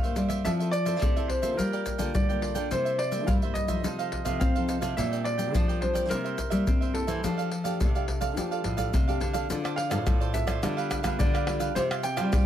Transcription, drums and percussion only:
0.04 pandeiro soft
0.04 shaker soft
0.16 pandeiro medium
0.16 shaker medium
0.30 pandeiro medium
0.30 shaker medium
0.45 pandeiro medium
0.45 shaker medium
0.45 surdo medium
0.60 pandeiro soft
0.60 shaker soft
0.73 pandeiro medium
0.73 shaker medium
0.86 pandeiro medium
0.86 shaker medium
1.02 pandeiro medium
1.02 shaker medium
1.02 surdo medium
1.17 pandeiro soft
1.17 shaker soft
1.29 pandeiro medium
1.29 surdo soft
1.43 pandeiro medium
1.43 shaker medium
1.43 surdo soft
1.59 pandeiro medium
1.59 shaker medium
1.59 surdo medium
1.73 pandeiro soft
1.73 shaker soft
1.86 pandeiro medium
1.86 shaker medium
1.86 surdo soft
1.99 pandeiro medium
1.99 shaker medium
1.99 surdo soft
2.15 pandeiro medium
2.15 shaker medium
2.15 surdo medium
2.30 pandeiro soft
2.30 shaker soft
2.42 pandeiro medium
2.55 pandeiro medium
2.55 shaker medium
2.71 pandeiro medium
2.71 shaker medium
2.71 surdo medium
2.86 pandeiro soft
2.86 shaker soft
2.99 pandeiro medium
3.12 pandeiro soft
3.12 shaker medium
3.28 pandeiro medium
3.28 shaker medium
3.28 surdo medium
3.42 pandeiro soft
3.42 shaker soft
3.55 pandeiro medium
3.55 shaker medium
3.55 surdo soft
3.68 pandeiro medium
3.68 shaker medium
3.68 surdo soft
3.84 pandeiro medium
3.84 shaker medium
3.84 surdo medium
3.99 pandeiro soft
3.99 shaker soft
4.12 pandeiro medium
4.12 surdo soft
4.25 pandeiro medium
4.25 shaker medium
4.25 surdo soft
4.41 pandeiro medium
4.41 shaker medium
4.41 surdo medium
4.56 pandeiro soft
4.56 shaker soft
4.69 pandeiro medium
4.69 shaker medium
4.82 pandeiro medium
4.82 shaker medium
4.98 pandeiro medium
4.98 shaker medium
4.98 surdo soft
5.13 pandeiro soft
5.13 shaker soft
5.25 pandeiro medium
5.39 pandeiro medium
5.39 shaker medium
5.55 pandeiro medium
5.55 shaker medium
5.55 surdo medium
5.69 pandeiro soft
5.69 shaker soft
5.82 pandeiro medium
5.82 surdo soft
5.95 pandeiro medium
5.95 shaker medium
5.95 surdo soft
6.11 pandeiro medium
6.11 shaker medium
6.11 surdo medium
6.26 pandeiro soft
6.26 shaker soft
6.38 pandeiro medium
6.38 shaker medium
6.38 surdo soft
6.52 pandeiro medium
6.52 shaker medium
6.52 surdo soft
6.67 pandeiro medium
6.67 shaker medium
6.67 surdo loud
6.82 pandeiro soft
6.82 shaker soft
6.95 pandeiro medium
7.08 pandeiro medium
7.08 shaker medium
7.24 pandeiro medium
7.24 shaker medium
7.24 surdo medium
7.39 pandeiro soft
7.39 shaker soft
7.51 pandeiro medium
7.65 pandeiro medium
7.65 shaker medium
7.81 pandeiro medium
7.81 shaker medium
7.81 surdo medium
7.95 pandeiro soft
7.95 shaker soft
8.08 pandeiro medium
8.08 surdo soft
8.21 pandeiro medium
8.21 shaker medium
8.21 surdo soft
8.37 pandeiro medium
8.37 shaker medium
8.37 surdo medium
8.52 pandeiro soft
8.52 shaker soft
8.64 pandeiro medium
8.64 surdo soft
8.78 pandeiro medium
8.78 shaker medium
8.78 surdo soft
8.94 pandeiro medium
8.94 shaker medium
8.94 surdo medium
9.08 pandeiro soft
9.08 shaker soft
9.21 pandeiro medium
9.21 surdo soft
9.34 pandeiro medium
9.34 shaker medium
9.50 pandeiro medium
9.50 shaker medium
9.50 surdo medium
9.65 pandeiro soft
9.65 tamborim medium
9.65 shaker soft
9.78 pandeiro medium
9.91 pandeiro medium
9.91 tamborim medium
9.91 shaker medium
10.07 pandeiro medium
10.07 tamborim medium
10.07 shaker medium
10.07 surdo loud
10.21 pandeiro soft
10.21 shaker soft
10.34 pandeiro medium
10.34 shaker medium
10.34 surdo soft
10.47 pandeiro medium
10.47 tamborim medium
10.47 shaker medium
10.47 surdo soft
10.63 pandeiro medium
10.63 tamborim medium
10.63 shaker medium
10.63 surdo medium
10.78 pandeiro soft
10.78 shaker soft
10.91 pandeiro medium
10.91 tamborim medium
10.91 shaker medium
10.91 surdo soft
11.04 pandeiro medium
11.04 tamborim medium
11.04 shaker medium
11.04 surdo soft
11.20 pandeiro medium
11.20 shaker medium
11.20 surdo loud
11.35 pandeiro soft
11.35 tamborim medium
11.35 shaker soft
11.47 pandeiro medium
11.47 tamborim medium
11.60 pandeiro medium
11.60 shaker medium
11.76 pandeiro medium
11.76 shaker medium
11.76 surdo medium
11.91 pandeiro soft
11.91 tamborim medium
11.91 shaker soft
12.03 pandeiro medium
12.03 shaker medium
12.17 pandeiro medium
12.17 tamborim medium
12.17 shaker medium
12.33 pandeiro medium
12.33 tamborim medium
12.33 shaker medium
12.33 surdo loud

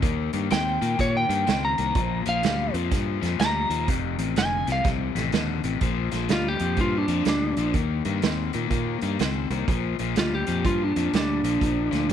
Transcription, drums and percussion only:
0.03 kick loud
0.03 closed hi-hat medium
0.33 closed hi-hat medium
0.51 snare loud
0.51 closed hi-hat medium
0.82 closed hi-hat medium
0.99 kick medium
0.99 closed hi-hat medium
1.30 closed hi-hat medium
1.47 snare loud
1.47 closed hi-hat medium
1.78 closed hi-hat medium
1.95 kick loud
1.95 closed hi-hat medium
2.26 closed hi-hat medium
2.43 snare loud
2.43 closed hi-hat medium
2.74 closed hi-hat medium
2.91 kick loud
2.91 snare soft
2.91 closed hi-hat medium
3.23 snare soft
3.23 closed hi-hat medium
3.40 snare loud
3.40 closed hi-hat medium
3.70 closed hi-hat medium
3.88 kick loud
3.88 closed hi-hat medium
4.19 closed hi-hat medium
4.36 snare loud
4.36 closed hi-hat medium
4.67 snare soft
4.67 closed hi-hat medium
4.85 kick loud
4.85 snare soft
4.85 closed hi-hat medium
5.16 snare soft
5.16 closed hi-hat medium
5.32 snare medium
5.32 closed hi-hat medium
5.64 closed hi-hat medium
5.81 kick loud
5.81 closed hi-hat medium
6.12 snare soft
6.12 closed hi-hat medium
6.29 snare loud
6.29 closed hi-hat medium
6.60 closed hi-hat medium
6.77 kick loud
6.77 closed hi-hat medium
7.08 closed hi-hat medium
7.25 snare loud
7.25 closed hi-hat medium
7.57 closed hi-hat medium
7.74 kick loud
7.74 closed hi-hat medium
8.05 closed hi-hat medium
8.22 snare loud
8.22 closed hi-hat medium
8.53 closed hi-hat medium
8.71 kick medium
8.71 closed hi-hat medium
9.01 closed hi-hat medium
9.19 snare medium
9.19 closed hi-hat medium
9.51 closed hi-hat medium
9.68 kick loud
9.68 closed hi-hat medium
9.99 closed hi-hat medium
10.16 snare loud
10.16 closed hi-hat medium
10.47 closed hi-hat medium
10.65 kick loud
10.65 closed hi-hat medium
10.96 closed hi-hat medium
11.14 snare loud
11.14 closed hi-hat medium
11.44 closed hi-hat medium
11.61 kick loud
11.61 closed hi-hat medium
11.92 snare soft
11.92 closed hi-hat medium
12.10 closed hi-hat medium

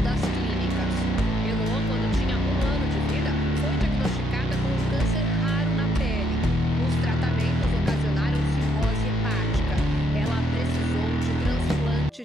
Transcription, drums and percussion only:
0.22 snare loud
0.22 ride loud
0.70 ride medium
0.95 snare soft
1.18 kick loud
1.18 ride loud
1.66 ride medium
2.14 kick loud
2.14 ride loud
2.61 kick loud
2.61 ride medium
3.09 ride loud
3.56 ride medium
3.81 kick loud
4.04 snare loud
4.04 ride medium
4.52 ride medium
4.77 snare soft
5.00 kick loud
5.00 ride loud
5.48 ride medium
5.95 kick loud
5.95 ride loud
6.43 kick loud
6.43 ride medium
6.92 ride loud
7.40 ride medium
7.63 kick loud
7.87 snare loud
7.87 ride loud
8.35 ride medium
8.60 snare soft
8.82 kick loud
8.82 ride loud
9.31 ride medium
9.54 kick loud
9.78 kick loud
9.78 ride loud
10.26 ride medium
10.74 ride loud
11.21 ride medium
11.45 kick loud
11.69 snare loud
11.69 ride loud

